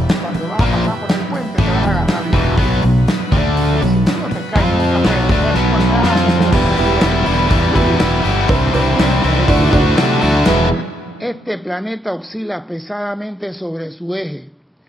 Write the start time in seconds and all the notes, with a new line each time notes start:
Already playing: E4 G4 B4
0.09 snare, open hi-hat
0.34 muted fingered electric bass stroke, muted overdriven electric guitar stroke, open hi-hat
0.59 A#1 A#2 F3 A#3, kick, open hi-hat
0.84 open hi-hat
1.09 snare, open hi-hat
1.34 open hi-hat
1.58 A1 A2 E3 A3, kick, open hi-hat
1.83 E1 E2 B2, open hi-hat
2.08 snare, open hi-hat
2.33 E1 E2 B2 E3, kick, open hi-hat
2.57 B1 B2 F#3 B3 F#4 B4, kick, open hi-hat
2.83 B1 B2 F#3, open hi-hat
3.08 snare, open hi-hat
3.32 D2 D3 A3 D4 A4, kick, open hi-hat
3.57 open hi-hat
3.81 B1 B2 F#3 B3 F#4 B4, open hi-hat
4.06 snare, open hi-hat
4.31 muted overdriven electric guitar stroke, muted fingered electric bass stroke, open hi-hat
4.55 F2 F3 C4 F4 C5, kick, open hi-hat
4.80 open hi-hat
5.04 B1 B2 F#3 B3 F#4 B4, snare, open hi-hat
5.29 D2 D3 A3 D4, kick, open hi-hat
5.54 B1 B2 F#3 B3, snare
5.79 snare
6.03 F2 F3 C4 F4 C5, snare
6.16 snare
6.28 snare
6.40 snare
6.52 E1 E3 G3 B3 E4 G4 B4, kick, crash
6.77 E1 E3 G3 B3 E4 G4, open hi-hat
7.01 E1 E3 G3 B3 E4, snare, open hi-hat
7.26 E1 E3 G3 B3 E4, open hi-hat
7.49 E2 E3 G3 B3 E4, kick, open hi-hat
7.74 E2 E3 G3 B3 E4 F#4, kick, open hi-hat
7.98 E1 E3 G3 B3 E4, snare, open hi-hat
8.23 G1 E3 G3 B3 E4, open hi-hat
8.48 C2 C3 E3 G3 C4 D4 E4 C5, kick, open hi-hat
8.73 C2 C3 E3 G3 C4 D4 E4 C5, open hi-hat
8.98 C2 C3 E3 G3 C4 E4, snare, open hi-hat
9.23 C2 C3 E3 G3 C4 E4, open hi-hat
9.47 D2 D3 A3 D4 E4 F#4 D5, kick, open hi-hat
9.72 D2 D3 A3 D4 E4 F#4 D5, kick, open hi-hat
9.96 C3 D3 A3 D4 F#4, snare, open hi-hat
10.21 D2 D3 A3 D4 F#4, open hi-hat
10.45 E1 E2 B2 E3 G#3 B3 E4 G#4 B4, snare, ride bell